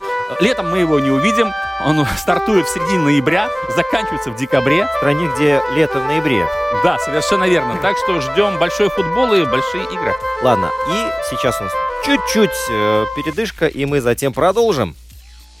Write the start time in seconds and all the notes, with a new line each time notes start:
0.08 B4
0.35 D5
0.64 D5
0.78 E5
0.91 D5
1.18 D5
1.45 G5
2.29 G4
2.52 A4
2.56 B4
2.79 C5
2.86 B4
3.28 E5
3.40 D5
3.55 C5
3.67 C5
3.89 B4
3.97 A4
4.51 C5
4.68 C5
4.80 E5
4.94 D5
5.06 C5
5.22 B4
5.35 A4
5.49 A4
5.64 B4
5.79 B4
5.90 G4
6.05 A4
6.18 B4
6.33 B4
6.46 D5
6.74 B4
6.90 B4
7.01 E5
7.16 D5
7.29 C5
7.45 B4
7.59 A4
7.73 A4
7.85 B4
8.01 C5
8.13 D5
8.28 E5
8.36 D5 E5
8.54 C5
8.67 D5
8.96 B4
9.11 B4
9.23 E5
9.39 D5
9.52 C5
9.67 B4
9.79 A4
9.95 A4
10.08 C5
10.23 C5
10.36 A4
10.50 B4
10.62 C5
10.78 C5
10.90 E5
11.18 D5
11.33 D5
11.45 E5
11.61 D5
11.73 C5
11.89 B4
12.03 A4
12.16 B4
12.29 C5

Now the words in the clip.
летом мы его не увидим. Он стартует в середине ноября, заканчивается в декабре. В стране, где лето в ноябре. Да, совершенно верно. Так что ждем большой футбол и большие игры. Ладно, и сейчас у нас чуть-чуть э, передышка, и мы затем продолжим.